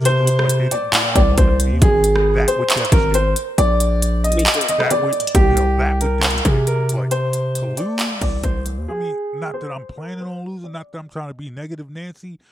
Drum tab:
HH |x-----x-----x-----x-----x-----x-----x-----x-----|x-----x-----------x-----x-x-x-x-----x-----x-----|x-----x-----x-----x-x-x-x-x-x-x-----x-----x-x-x-|x-----x-----------x-----x-x-x-x-----x-----x-----|
CP |------------------------x-----------------------|------------------------x-----------------------|------------------------x-----------------------|------------------------x-----------------------|
SD |---------r--------------------------------------|---------r--------------------------------------|---------------------------------r--------------|------------------------------------------------|
BD |------------------------------o-----o-----------|o-----------------------------o-----------------|------------------------------------------------|o-----------------------------o-----------------|

HH |x-----x-----x-----x-----x-----x-----x-----x-----|------------------------------------------------|------------------------------------------------|
CP |------------------------x-----------------------|------------------------------------------------|------------------------------------------------|
SD |------------------------------------------------|------------------------------------------------|------------------------------------------------|
BD |------------------------------o-----o-----------|------------------------------------------------|------------------------------------------------|